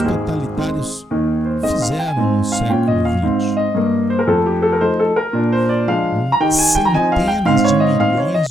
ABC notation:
X:1
M:4/4
L:1/16
Q:"Swing" 1/4=113
K:Ab
V:1 name="Grand piano"
A8- A2 c2 e f g a- | a2 f2 g e f4 e4 c B | =A G A B c A B3 c =d2 f3 b | g a g b a f g2 f d e2 f d e2 |]
V:2 name="Grand piano" clef=bass
[A,,,A,,]4 [E,A,C]4 [E,,E,]4 [E,A,C]4 | [A,,C]4 [B,,D]4 [A,,C]4 [G,,B,]4 | [F,,=A,]4 [F,A,E]4 [B,,=D]4 [F,_A,D]4 | [E,G]4 [F,CE]4 [A,,C]4 [E,CE]4 |]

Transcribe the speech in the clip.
totalitários fizeram no século XX. Centenas de milhões